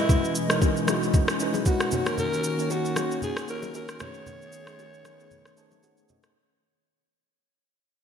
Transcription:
0.00 1.90 B2 medium
0.00 1.88 E3 medium
0.00 0.35 G#3 medium
0.00 0.35 C#4 medium
0.00 6.32 C#4 medium
0.00 0.36 E4 medium
0.00 0.36 B4 medium
0.00 0.36 D#5 medium
0.00 1.88 D#5 medium
0.09 kick loud
0.09 low conga medium
0.09 shaker medium
0.25 shaker soft
0.35 shaker loud
0.48 0.80 G#3 medium
0.48 0.80 C#4 medium
0.48 0.81 D#4 medium
0.48 0.81 E4 medium
0.48 0.82 A#4 loud
0.48 cross-stick medium
0.48 shaker medium
0.62 kick medium
0.62 high bongo medium
0.62 shaker medium
0.77 shaker medium
0.86 1.30 G#3 medium
0.86 1.30 C#4 medium
0.86 1.31 D#4 medium
0.86 1.31 E4 medium
0.86 1.32 F#4 loud
0.86 cross-stick medium
0.86 low bongo medium
0.86 shaker medium
1.03 shaker medium
1.14 kick loud
1.14 low conga medium
1.14 shaker medium
1.28 cross-stick loud
1.28 shaker medium
1.39 1.91 G#3 medium
1.39 1.91 C#4 medium
1.39 1.91 D#4 medium
1.39 1.93 E4 medium
1.39 1.93 B4 loud
1.39 shaker medium
1.54 low bongo medium
1.54 shaker soft
1.66 2.09 F#4 medium
1.66 kick loud
1.66 high bongo medium
1.66 shaker medium
1.80 cross-stick medium
1.80 shaker medium
1.91 3.99 D#3 medium
1.91 2.44 A#3 medium
1.91 2.44 C#4 medium
1.91 2.44 D#4 medium
1.91 3.99 F#4 medium
1.91 2.45 F#4 medium
1.91 2.45 C#5 medium
1.91 high bongo medium
1.91 low conga medium
1.91 shaker medium
2.06 2.19 A#4 medium
2.06 cross-stick medium
2.06 shaker soft
2.18 2.67 A#4 loud
2.18 low conga medium
2.18 shaker medium
2.33 shaker soft
2.44 shaker medium
2.57 2.89 A#3 medium
2.57 2.89 C#4 medium
2.57 2.90 D#4 medium
2.57 2.90 F#4 medium
2.57 2.91 C#5 medium
2.57 shaker medium
2.70 3.19 F#4 medium
2.70 high bongo medium
2.70 shaker medium
2.85 shaker soft
2.95 3.38 A#3 medium
2.95 3.39 C#4 medium
2.95 3.39 D#4 medium
2.95 3.40 F#4 medium
2.95 3.40 C#5 medium
2.95 cross-stick medium
2.95 low bongo medium
2.95 shaker medium
3.11 shaker medium
3.22 3.47 G#4 medium
3.22 low conga medium
3.22 shaker medium
3.37 cross-stick loud
3.37 shaker soft
3.47 4.00 A#3 medium
3.47 3.99 C#4 medium
3.47 4.00 D#4 medium
3.47 4.01 F#4 medium
3.47 3.73 A#4 medium
3.47 4.02 C#5 medium
3.47 shaker medium
3.62 low bongo medium
3.62 shaker soft
3.74 4.03 A#4 medium
3.74 high bongo medium
3.74 shaker medium
3.89 cross-stick medium
3.89 shaker medium
3.99 6.33 D#3 medium
3.99 4.52 A3 medium
3.99 6.33 A3 medium
3.99 6.33 B3 medium
3.99 4.53 C#4 medium
3.99 4.53 D#4 medium
3.99 6.33 G#4 medium
3.99 4.53 G#4 medium
3.99 4.54 B4 medium
3.99 6.10 C#5 loud
3.99 cross-stick loud
3.99 high bongo medium
3.99 low conga medium
3.99 shaker medium
4.14 shaker soft
4.26 low conga medium
4.26 shaker medium
4.42 shaker soft
4.52 shaker medium
4.66 4.97 A3 medium
4.66 4.98 C#4 medium
4.66 4.98 D#4 medium
4.66 4.99 G#4 medium
4.66 4.99 C#5 medium
4.66 cross-stick medium
4.66 shaker medium
4.79 high bongo medium
4.79 shaker medium
4.94 shaker soft
5.04 5.47 A3 medium
5.04 5.48 C#4 medium
5.04 5.48 D#4 medium
5.04 5.49 G#4 medium
5.04 5.13 A#4 medium
5.04 cross-stick medium
5.04 low bongo medium
5.04 shaker medium
5.14 5.52 B4 medium
5.20 shaker medium
5.31 low conga medium
5.31 shaker medium
5.45 cross-stick medium
5.45 shaker medium
5.56 6.20 A3 medium
5.56 6.21 C#4 medium
5.56 6.21 D#4 medium
5.56 6.21 G#4 medium
5.56 5.65 C5 medium
5.56 5.82 A5 medium
5.56 shaker medium
5.66 6.25 C#5 loud
5.71 low bongo medium
5.71 shaker soft
5.83 6.08 F#5 medium
5.83 high bongo medium
5.83 shaker medium
5.97 shaker soft
6.09 6.34 D#5 medium
6.09 high bongo medium
6.09 low conga medium
6.09 shaker medium
6.23 cross-stick medium
6.23 shaker soft

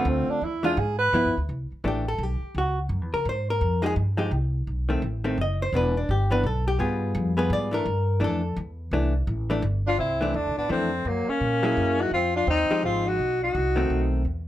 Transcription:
0.00 0.39 D3 medium
0.00 0.39 A3 medium
0.00 0.11 B3 medium
0.00 0.39 C4 medium
0.00 0.39 F4 medium
0.05 0.26 D2 loud
0.09 0.32 C4 medium
0.28 0.46 D4 medium
0.28 muted upright bass stroke soft
0.42 0.76 E2 medium
0.42 0.64 E4 medium
0.63 0.75 E3 medium
0.63 0.76 G#3 medium
0.63 0.76 D4 medium
0.63 0.76 F4 medium
0.63 0.81 F4 loud
0.77 1.12 G#2 loud
0.77 0.98 G#4 medium
0.99 1.38 B4 loud
1.13 1.27 G2 medium
1.13 1.33 F3 medium
1.13 1.34 B3 medium
1.13 1.34 E4 medium
1.25 1.37 F2 medium
1.37 1.48 D2 medium
1.49 1.69 C2 medium
1.72 muted upright bass stroke soft
1.84 2.18 A1 medium
1.84 2.04 E3 soft
1.84 2.04 A3 medium
1.84 2.05 D4 medium
1.84 2.07 G4 medium
2.08 2.23 A4 medium
2.18 2.39 B1 medium
2.23 2.57 G4 medium
2.41 muted upright bass stroke soft
2.55 2.89 C#2 medium
2.55 2.78 F#4 medium
2.89 3.01 F#2 medium
3.01 3.13 E2 medium
3.13 3.25 C#2 medium
3.13 3.26 A#4 medium
3.25 3.60 G#2 medium
3.25 3.49 C5 medium
3.50 3.82 A#4 loud
3.61 3.95 F2 medium
3.82 3.94 F3 medium
3.82 3.95 G#3 medium
3.82 3.95 D#4 medium
3.82 3.86 G4 medium
3.82 3.93 G#4 loud
3.96 4.31 G2 loud
4.17 4.30 F3 medium
4.17 4.30 G#3 medium
4.17 4.30 D#4 medium
4.17 4.31 G4 medium
4.31 4.66 C2 loud
4.67 5.02 B1 medium
4.89 5.01 D#3 medium
4.89 5.01 A3 medium
4.89 5.02 C4 medium
5.02 5.37 A1 medium
5.24 5.36 D#3 medium
5.24 5.37 A3 medium
5.24 5.37 C4 medium
5.38 5.72 F#1 medium
5.38 5.61 D#5 medium
5.62 5.74 C5 medium
5.73 6.07 E1 medium
5.73 5.94 E3 medium
5.73 5.94 B3 medium
5.73 5.94 D4 medium
5.73 5.97 B4 medium
5.97 6.09 D4 medium
6.09 6.43 G1 medium
6.09 6.30 G4 medium
6.31 6.43 E3 medium
6.31 6.43 B3 medium
6.31 6.43 D4 medium
6.31 6.44 B4 loud
6.43 6.78 B1 loud
6.43 6.67 A4 medium
6.68 6.80 G4 medium
6.79 7.14 G2 medium
6.79 7.33 G3 medium
6.79 7.33 B3 medium
6.79 7.33 F4 medium
6.79 7.33 G#4 medium
7.15 7.49 F2 loud
7.37 7.70 G3 medium
7.37 7.71 B3 medium
7.37 7.71 F4 medium
7.37 7.71 G#4 medium
7.37 7.51 B4 medium
7.50 7.85 G#2 loud
7.50 7.73 D5 loud
7.71 7.84 E3 medium
7.71 7.85 A3 medium
7.71 7.85 D4 medium
7.71 8.19 A#4 loud
7.86 8.20 G2 loud
8.20 8.55 F2 loud
8.20 8.41 E3 medium
8.20 8.41 A3 medium
8.20 8.41 D4 medium
8.24 8.56 A4 medium
8.56 8.91 E2 loud
8.91 9.26 C2 medium
8.91 9.13 E3 medium
8.91 9.13 A3 medium
8.91 9.13 D4 medium
9.27 9.62 A1 loud
9.50 9.62 E3 medium
9.50 9.62 A3 medium
9.50 9.62 D4 medium
9.62 9.97 G1 loud
9.87 9.98 D4 medium
9.87 9.99 F4 loud
9.98 10.33 C2 medium
9.98 10.36 C4 medium
9.98 10.38 E4 medium
10.21 10.33 E3 medium
10.21 10.33 A3 medium
10.21 10.33 D4 medium
10.34 10.48 E2 medium
10.34 10.57 A3 medium
10.34 10.57 D4 medium
10.46 10.57 C2 medium
10.57 10.69 A1 medium
10.57 10.70 B3 medium
10.57 10.69 D4 medium
10.69 11.04 F2 medium
10.69 10.90 E3 medium
10.69 10.90 A3 medium
10.69 11.08 A3 medium
10.69 11.09 C4 medium
10.69 10.90 D4 medium
11.05 11.26 F#2 medium
11.05 11.30 F#3 medium
11.05 11.31 A#3 medium
11.28 12.02 A#3 medium
11.28 12.03 C#4 medium
11.28 muted upright bass stroke soft
11.41 11.75 A#2 medium
11.63 12.09 F#3 medium
11.63 12.09 A#3 medium
11.63 12.09 E4 medium
11.63 12.10 G#4 medium
11.77 12.11 F#2 medium
12.00 12.13 D#4 medium
12.00 12.13 F#4 medium
12.11 12.46 F2 medium
12.11 12.34 C4 medium
12.11 12.33 F4 loud
12.36 12.47 D4 medium
12.36 12.48 F4 medium
12.47 12.68 D#2 medium
12.47 12.80 C4 medium
12.47 12.82 D#4 medium
12.71 13.16 F3 medium
12.71 13.16 G#3 medium
12.71 13.16 D#4 medium
12.71 13.17 G4 medium
12.83 13.17 G#1 medium
12.83 13.08 C4 medium
12.83 13.10 F4 medium
13.06 13.41 D#4 medium
13.06 13.42 F#4 medium
13.19 13.53 B1 medium
13.42 14.08 D#4 medium
13.42 14.09 F#4 medium
13.55 13.89 C2 medium
13.76 14.22 D#3 medium
13.76 14.22 A3 medium
13.76 14.23 C4 medium
13.90 14.24 B1 medium
14.25 14.48 E2 medium

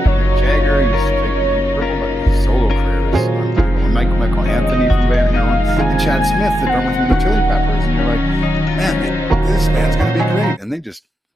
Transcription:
0.00 3.54 C#3 medium
0.00 1.02 F3 medium
0.00 1.02 F#3 medium
0.00 3.54 A#3 medium
0.00 0.92 C#4 medium
0.00 1.02 C#4 medium
0.00 3.54 D#4 medium
0.00 1.03 G#4 medium
0.00 1.03 A#4 medium
0.05 2.22 F#1 loud
0.05 3.57 F#3 medium
0.05 2.70 C#5 loud
0.49 0.93 F4 medium
0.93 1.80 C#4 medium
0.93 1.81 F4 medium
0.93 1.81 A#4 medium
1.81 2.68 C#4 medium
1.81 2.70 F4 medium
1.81 2.70 A#4 medium
2.26 3.15 F#1 medium
2.70 3.67 C#4 medium
2.70 4.45 F4 medium
2.70 3.68 A#4 medium
3.12 3.56 A#2 loud
3.12 3.49 F#3 medium
3.12 3.49 C#4 medium
3.12 3.49 F4 medium
3.12 3.50 G#4 medium
3.12 3.50 C5 medium
3.56 4.86 F1 loud
3.56 10.57 D#3 medium
3.56 4.98 F3 medium
3.56 7.14 F3 medium
3.56 7.07 G#3 medium
3.56 4.98 C4 medium
3.56 5.32 C4 medium
3.56 4.98 D#4 medium
3.56 10.57 D#4 medium
3.56 4.99 G#4 medium
3.56 4.99 F5 medium
4.46 4.70 C#4 medium
4.46 5.31 D#5 medium
4.70 5.33 D#4 soft
4.90 7.07 F1 loud
4.90 5.14 F#4 medium
5.14 7.20 G#4 medium
5.34 7.09 A#3 medium
5.34 8.02 D#4 medium
5.34 5.82 F5 loud
5.77 6.84 F3 medium
5.77 6.84 C4 medium
5.77 6.84 D#4 medium
5.77 6.85 G#4 medium
5.77 6.85 F5 medium
5.77 6.70 G#5 loud
6.67 7.20 C4 medium
6.67 8.44 F#5 loud
7.10 9.27 D#1 loud
7.10 8.51 D#3 medium
7.10 10.57 D#3 medium
7.10 10.57 F#3 medium
7.10 8.51 A#3 medium
7.10 8.85 C#4 medium
7.10 8.51 C#4 medium
7.10 8.52 F#4 medium
7.10 8.52 F#5 medium
7.99 8.86 C#4 medium
8.43 8.67 D#4 medium
8.67 10.57 F4 medium
8.87 10.57 C#4 medium
8.87 10.57 C5 medium
9.30 10.01 D#1 loud
9.30 10.37 D#3 medium
9.30 10.37 A#3 medium
9.30 10.38 C#4 medium
9.30 10.38 F#4 medium
9.30 9.76 F5 medium
9.30 9.72 A#5 medium
9.76 9.98 A#4 medium
9.76 10.19 D#5 medium
9.99 10.57 A#2 medium
9.99 10.19 C#5 medium
9.99 10.19 F#5 medium
10.19 10.57 F#3 medium
10.19 10.42 D#5 medium
10.19 10.42 G#5 medium
10.43 10.57 F5 medium
10.43 10.57 A#5 medium

